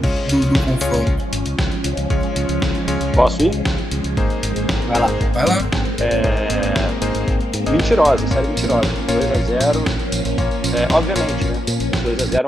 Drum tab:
CC |x---------------|----------------|----------------|----------------|
HH |xxxxxxxxxxxxxxxx|xxxxxxxxxxxxxxxx|xxxxxxxxxxxxxxxx|xxxxxxxxxxxxxxxx|
TB |----------------|----------------|----------------|----------------|
SD |----o-------o---|----o-------o---|----o-------o---|----o-------o---|
BD |o---o---o---o---|o---o---o---o---|o---o---o---o---|o---o---o---o---|

CC |----------------|----------------|
HH |xxxxxxxxxxxxxxxx|xxxxxxxxxxxxxxxx|
TB |xxxxxxxxxxxxxxxx|xxxxxxxxxxxxxxxx|
SD |----o-------o---|----o-------o---|
BD |o---o---o---o---|o---o---o---o---|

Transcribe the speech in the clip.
do, do confronto? Posso ir? Vai lá. Vai lá. É... Mentirosa, série mentirosa. 2 a 0 é, Obviamente, né? 2 a 0